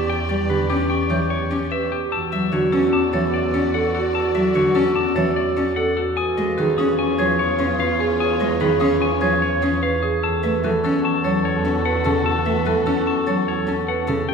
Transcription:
Already playing: double bass section E2, marimba G4, clean electric guitar G4, violin section G4 D5, clarinet G4
0.10 clean electric guitar G5
0.29 cello G3, clean electric guitar D5
0.49 cello D3, marimba G4, clean electric guitar B4
0.70 marimba C#4, cello C#4, clean electric guitar G4, glockenspiel D6
0.90 clean electric guitar G5, glockenspiel C#6
1.10 cello E3, clean electric guitar G4, marimba C#5, glockenspiel G6
1.30 clean electric guitar C#5
1.51 cello C#4, clean electric guitar G4
1.71 marimba B4, clean electric guitar E5
1.91 marimba G4, clean electric guitar G4
2.12 double bass section E2, violin section F#4 D5, clarinet F#4, clean electric guitar A5, glockenspiel E6
2.33 cello F#3, clean electric guitar E5
2.52 cello D3, marimba F#4, clean electric guitar C#5
2.72 marimba C#4, cello C#4, clean electric guitar A4, glockenspiel E6
2.93 clean electric guitar A5, glockenspiel D6
3.13 cello E3, clean electric guitar A4, marimba C#5, glockenspiel A6
3.34 clean electric guitar D5
3.54 cello C#4, clean electric guitar A4
3.74 marimba A4, clean electric guitar F#5
3.94 marimba F#4, clean electric guitar A4
4.15 clean electric guitar A5, glockenspiel E6
4.35 cello F#3, clean electric guitar E5
4.55 cello D3, marimba F#4, clean electric guitar C#5
4.75 cello C#4, marimba C#4, clean electric guitar A4, glockenspiel E6
4.95 clean electric guitar A5, glockenspiel D6
5.16 cello E3, clean electric guitar A4, marimba C#5, glockenspiel A6
5.36 clean electric guitar D5
5.57 cello C#4, clean electric guitar A4
5.76 marimba A4, clean electric guitar F#5
5.97 marimba F#4, clean electric guitar A4
6.17 double bass section E2, violin section F4 C#5, clarinet B4, clean electric guitar G#5, glockenspiel D#6
6.38 cello G#3, clean electric guitar D#5
6.58 cello D#3, marimba G#4, clean electric guitar B4
6.78 marimba C#4, cello C#4, clean electric guitar G#4, glockenspiel D#6
6.98 clean electric guitar G#5, glockenspiel C#6
7.18 cello F3, clean electric guitar G#4, marimba C#5, glockenspiel G#6
7.39 clean electric guitar C#5
7.59 cello C#4, clean electric guitar G#4
7.79 marimba B4, clean electric guitar F5
8.00 marimba G#4, clean electric guitar G#4
8.20 clean electric guitar G#5, glockenspiel D#6
8.40 cello G#3, clean electric guitar D#5
8.61 cello D#3, marimba G#4, clean electric guitar B4
8.80 cello C#4, marimba C#4, clean electric guitar G#4, glockenspiel D#6
9.01 clean electric guitar G#5, glockenspiel C#6
9.21 cello F3, clean electric guitar G#4, marimba C#5, glockenspiel G#6
9.42 clean electric guitar C#5
9.62 cello C#4, clean electric guitar G#4
9.82 marimba B4, clean electric guitar F5
10.03 clean electric guitar G#4, marimba G#4
10.23 double bass section E2, violin section F#4 A4, clarinet A4, clean electric guitar A5, glockenspiel E6
10.43 cello A3, marimba B4, clean electric guitar E5
10.64 cello E3, marimba A4, clean electric guitar B4
10.84 marimba C#4, cello C#4, clean electric guitar A4, glockenspiel E6
11.04 clean electric guitar A5, glockenspiel C#6
11.24 cello F#3, clean electric guitar A4, marimba C#5, glockenspiel A6
11.45 clean electric guitar C#5
11.65 cello C#4, clean electric guitar A4
11.85 marimba B4, clean electric guitar F#5
12.05 cello C#3, marimba A4, clean electric guitar A4
12.26 clean electric guitar A5, glockenspiel E6
12.46 cello A3, marimba B4, clean electric guitar E5
12.66 cello E3, marimba A4, clean electric guitar B4
12.86 marimba C#4, cello C#4, clean electric guitar A4, glockenspiel E6
13.07 clean electric guitar A5, glockenspiel C#6
13.27 cello F#3, clean electric guitar A4, marimba C#5, glockenspiel A6
13.48 clean electric guitar C#5
13.67 cello C#4, clean electric guitar A4
13.88 marimba B4, clean electric guitar F#5
14.08 cello C#3, marimba A4, clean electric guitar A4
14.28 double bass section E2, violin section G4 D5, marimba G4, clarinet G4, clean electric guitar G5

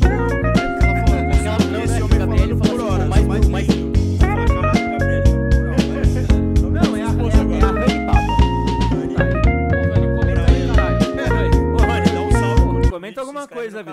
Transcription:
0.01 fingered electric bass A#1, reed electric piano C4 C#4 F4 A#4, electric slide guitar G#4, kick, closed hi-hat
0.19 electric slide guitar A#4
0.29 electric slide guitar C#5, closed hi-hat
0.42 fingered electric bass A#1, electric slide guitar D#5
0.54 reed electric piano C4 C#4 F4 G4, electric slide guitar F5, snare, closed hi-hat
0.68 muted fingered electric bass stroke
0.81 fingered electric bass A#1, electric slide guitar F5, kick, closed hi-hat
1.06 fingered electric bass D#2, reed electric piano C4 C#4 F4 G#4, kick, closed hi-hat
1.33 kick, snare, closed hi-hat
1.47 fingered electric bass F2
1.58 reed electric piano C4 C#4 F4 G4, snare, closed hi-hat
1.85 fingered electric bass G1, open hi-hat
2.11 fingered electric bass F#1, reed electric piano A#3 C#4 E4 G#4, kick, closed hi-hat
2.38 kick, closed hi-hat
2.51 fingered electric bass F#1
2.63 reed electric piano A#3 C#4 E4 G#4, snare, closed hi-hat
2.77 muted fingered electric bass stroke, snare
2.89 fingered electric bass F#1, closed hi-hat
3.15 fingered electric bass C2, reed electric piano A#3 C#4 E4 G#4, kick, closed hi-hat
3.42 kick, closed hi-hat
3.56 fingered electric bass C#2
3.68 reed electric piano A#3 C#4 E4 G#4, snare, closed hi-hat
3.94 fingered electric bass F#2, kick, open hi-hat
4.20 fingered electric bass F#1, reed electric piano A#3 C#4 E4 G#4, electric slide guitar G#4, kick, closed hi-hat
4.37 electric slide guitar A#4
4.47 electric slide guitar C#5, kick, closed hi-hat
4.61 fingered electric bass F#1, electric slide guitar D#5
4.72 reed electric piano A#3 C#4 E4 G#4, electric slide guitar F5, snare, closed hi-hat
4.87 muted fingered electric bass stroke
4.98 fingered electric bass F#1, electric slide guitar C#5, closed hi-hat
5.24 fingered electric bass C2, reed electric piano A#3 C#4 E4 A#4, kick, closed hi-hat
5.51 kick, closed hi-hat
5.65 fingered electric bass C#2
5.76 reed electric piano A#3 C#4 E4 G#4, snare, closed hi-hat
6.04 fingered electric bass F#1, kick, open hi-hat
6.29 fingered electric bass F1, reed electric piano A3 C4 D#4 G#4, kick, closed hi-hat
6.56 kick, closed hi-hat
6.69 fingered electric bass F1
6.80 reed electric piano A3 C4 D#4 G#4, snare, closed hi-hat
6.95 muted fingered electric bass stroke
7.08 fingered electric bass F1, closed hi-hat
7.33 fingered electric bass A1, reed electric piano A3 C4 D#4 G#4, kick, closed hi-hat
7.61 electric slide guitar A4, kick, closed hi-hat
7.73 fingered electric bass C2, electric slide guitar D#5
7.85 reed electric piano A3 C4 D#4 G#4, electric slide guitar F5, snare, closed hi-hat
8.13 fingered electric bass G#1, electric slide guitar G#5, kick, open hi-hat
8.29 electric slide guitar A#5
8.38 fingered electric bass A#1, reed electric piano C4 C#4 F4 G#4, electric slide guitar A#5, kick, snare
8.66 snare
8.78 fingered electric bass A#1, snare
8.91 reed electric piano C4 C#4 F4 G4, high tom
9.05 muted fingered electric bass stroke
9.18 fingered electric bass A#1, electric slide guitar C#5, high tom
9.31 electric slide guitar D#5, mid tom
9.43 fingered electric bass D#2, reed electric piano C4 C#4 F4 A#4, kick, mid tom
9.47 electric slide guitar F5
9.70 electric slide guitar C#5, mid tom
9.83 fingered electric bass F2, mid tom
9.95 fingered electric bass C2, reed electric piano A#3 C#4 F4 A#4, mid tom
10.22 fingered electric bass A#1, floor tom
10.36 floor tom
10.47 fingered electric bass A#1, reed electric piano C4 C#4 F4 G#4, kick, crash
10.74 kick, closed hi-hat
10.78 electric slide guitar D#5
10.88 fingered electric bass A#1
10.99 reed electric piano C4 C#4 F4 G#4, snare, closed hi-hat
11.14 muted fingered electric bass stroke
11.26 fingered electric bass A#1, closed hi-hat
11.30 electric slide guitar A#4
11.52 fingered electric bass D#2, reed electric piano C4 C#4 F4 G#4, kick, closed hi-hat
11.78 kick, closed hi-hat
11.83 electric slide guitar G#4
11.92 fingered electric bass F2
12.04 reed electric piano C4 C#4 F4 G#4, snare, closed hi-hat
12.31 fingered electric bass A#2, electric slide guitar A#4, kick, open hi-hat
12.56 fingered electric bass A#1, reed electric piano C4 C#4 F4 A#4, kick, closed hi-hat
12.83 kick, closed hi-hat

